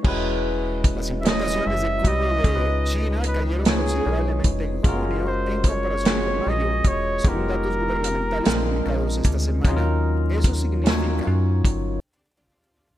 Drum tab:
CC |x-----|------|------|------|
HH |--xx-x|x-xx-x|x-xx-x|x-xx-x|
SD |---o--|---o--|---o--|---o--|
BD |o-o--o|o----o|o-o--o|o----o|

CC |------|
HH |x-xx-x|
SD |---o--|
BD |o-o--o|